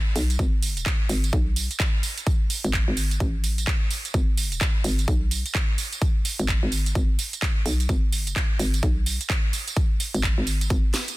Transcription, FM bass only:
0.16 B1
0.39 G#1
1.09 G#1
1.33 B1
2.64 G#1
2.88 G#1
3.20 A1
4.14 G#1
4.84 G#1
5.08 B1
6.39 G#1
6.63 G#1
6.95 G#1
7.66 B1
7.89 G#1
8.59 G#1
8.83 B1
10.14 G#1
10.38 G#1
10.70 G#1

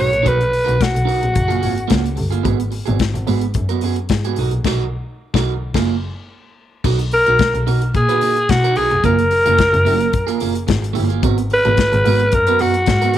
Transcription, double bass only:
0.00 B1
0.13 A#1
0.26 B1
0.68 B1
0.95 B1
1.23 A#1
1.36 F#1
1.63 G#1
1.90 C#2
2.18 G1
2.45 G#1
2.87 G#1
3.14 G#1
3.27 G#2
3.55 F#2
3.82 F#2
4.10 G#2
4.37 B1
4.51 A#1
4.64 B1
5.34 B1
5.75 F#1
6.84 B1
7.26 B1
7.54 B1
7.67 B2
7.94 A#2
8.21 A#2
8.49 B2
8.76 B1
8.91 F1
9.04 F#1
9.45 F#1
9.73 F#1
9.86 F#2
10.41 F#1
10.68 G#1
10.96 G1
11.23 G#1
11.65 G#1
11.92 G#1
12.05 G#2
12.33 F#2
12.60 F#2
12.88 G#2

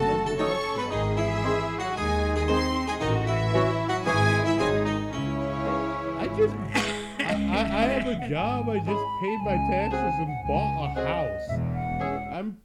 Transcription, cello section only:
Already playing: F#4
0.39 A4
0.92 G#4
1.97 D#4
3.02 F#4
3.54 E4
4.07 E4
4.59 D#4
5.13 E4
7.28 C#2
8.34 G#2
9.40 C#2
10.44 C#2
11.49 E2

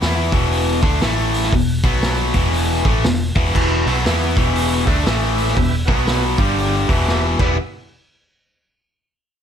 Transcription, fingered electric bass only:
0.00 E2
0.32 E1
0.83 D2
1.01 A1
1.52 E1
1.83 B1
2.34 E1
2.85 A1
3.04 E1
3.36 E1
3.55 E1
3.86 B1
4.05 E2
4.37 E1
4.87 D2
5.06 A1
5.56 E1
5.88 B1
6.38 G1
6.89 E1
7.39 E1

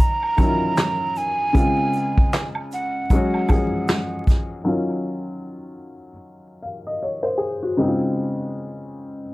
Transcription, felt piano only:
Already playing: D#3 F#3 C#4 F4
0.37 D#3 F#3 C#4 E4
0.47 F4
1.53 C#3 G#3 C4
1.57 F4
3.11 F#3 G#3 C#4
3.15 F#4
3.48 F3 G#3 C#4 G#4
4.64 D#3 F#3 C#4 F4
6.62 F5
6.87 D#5
7.03 C#5
7.23 C5
7.38 G#4
7.63 F#4
7.77 C#3 G#3 C4 D#4
7.88 F4

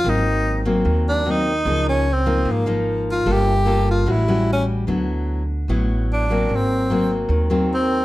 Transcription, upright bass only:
0.05 G#1
0.85 D#2
1.65 C#2
2.45 G#1
3.26 G1
4.06 A1
4.88 D2
5.68 A1
6.49 G#1
7.29 D#2

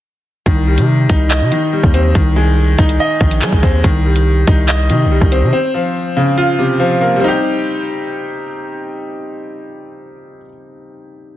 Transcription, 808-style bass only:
0.46 C2
0.78 C3
1.10 C2
1.41 C3
1.83 D#2
2.15 C2
2.79 C2
3.21 A#1
3.42 G3
3.52 C2
3.63 D#2
3.84 C2
4.47 C2
4.90 C3
5.06 C2
5.21 C2
5.42 C3

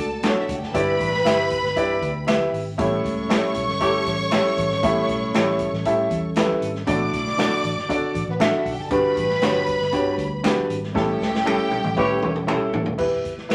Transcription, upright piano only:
0.23 D4 F#4 A4 C#5
0.74 G2 E4 G4 B4 D5
1.25 E4 G4 B4 E5
1.76 E4 G4 B4 D5
2.27 E4 G4 B4 E5
2.78 A2 E4 G4 A4 C#5
3.29 E4 G4 A4 C#5
3.80 E4 G4 A4 C#5
4.31 E4 G4 A4 C#5
4.83 A2 E4 G4 A4 E5
5.34 E4 G4 A4 C#5
5.86 E4 G4 A4 E5
6.36 E4 G4 A4 B4
6.87 A2 D4 F#4 A4 D5
7.38 D4 F#4 A4 D5
7.89 D4 F#4 A4 D5
8.40 D4 F#4 A4 E5
8.90 G2 D4 F#4 G4 B4
9.42 D4 F#4 G4 C#5
9.92 D4 F#4 G4 C#5
10.43 D4 F#4 G4 B4
10.94 A2 C#4 E4 G4 A4
11.45 C#4 E4 G4 A4
11.96 C#4 E4 G4 B4
12.47 C#4 E4 G4 A4
12.98 E3 B3 E4 G4 B4
13.49 B3 E4 G4 B4

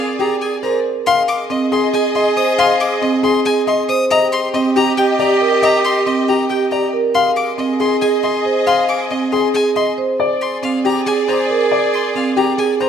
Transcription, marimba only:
0.19 G#4
0.63 A#4
1.50 C4
1.94 G#4
2.37 C5
3.02 C4
3.46 G#4
3.89 C5
4.54 C4
4.97 G4
5.41 A#4
6.06 C4
6.50 G4
6.93 A#4
7.58 C4
8.02 G#4
8.45 C5
9.11 C4
9.54 G#4
9.98 C5
10.63 C4
11.06 G#4
11.50 A#4
12.15 C4
12.58 G#4

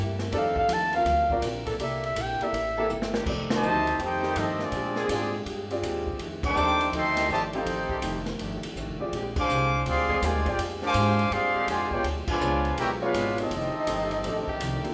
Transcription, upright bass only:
Already playing: G2
0.32 F2
0.68 D#2
1.05 D2
1.43 A#1
1.79 C2
2.16 A#1
2.41 muted upright bass stroke
2.52 A1
2.91 G1
3.26 F1
3.63 D2
3.99 F2
4.36 G2
4.72 A#2
5.09 G#2
5.46 G2
5.82 D#2
6.19 F2
6.56 D#2
6.92 D2
7.28 G1
7.65 A1
8.02 F1
8.39 G1
8.64 muted upright bass stroke
8.76 A1
8.87 F1
9.00 D#1
9.13 A#1
9.49 C2
9.86 D2
10.22 D#2
10.35 D2
10.46 A#1
10.58 F2
10.94 G#2
11.31 G2
11.55 muted upright bass stroke
11.67 F2
11.91 muted upright bass stroke
12.04 D2
12.27 muted upright bass stroke
12.40 C#2
12.77 B1
13.14 G#1
13.50 F1
13.87 G1
14.24 A1
14.48 muted upright bass stroke
14.60 C2
14.84 muted upright bass stroke

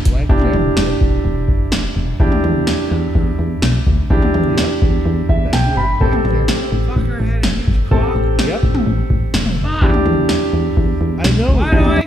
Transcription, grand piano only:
Already playing: D4 E4 G4
0.29 D4 E4 G4
2.20 D4 E4 G4
4.11 D4 E4 G4
5.29 E5
5.53 G5
5.77 B5
6.01 C4 G4 A4
7.91 C4 G4 A4
9.82 D4 E4 G4
11.72 D4 E4 G4

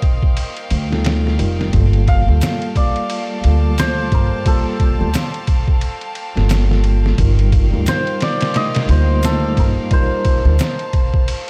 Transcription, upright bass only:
0.71 D2
1.40 F1
1.74 G1
2.28 D2
3.44 D2
4.12 G1
5.01 D2
6.37 G1
7.18 G1
7.74 D2
8.89 D2
9.57 G1
10.45 D2

